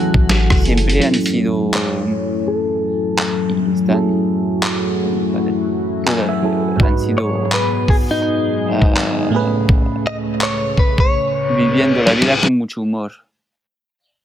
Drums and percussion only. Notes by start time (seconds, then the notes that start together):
0.14 kick
0.29 snare, closed hi-hat
0.50 kick, cross-stick
0.65 closed hi-hat
0.78 closed hi-hat
0.90 closed hi-hat
1.02 closed hi-hat
1.14 closed hi-hat
1.26 closed hi-hat
1.74 clap
3.19 clap
4.63 clap
6.08 clap
6.80 kick
7.52 clap
7.88 kick
8.82 kick
8.97 clap
9.69 kick
10.41 clap
10.77 kick
10.98 kick
12.07 snare
12.22 snare
12.43 snare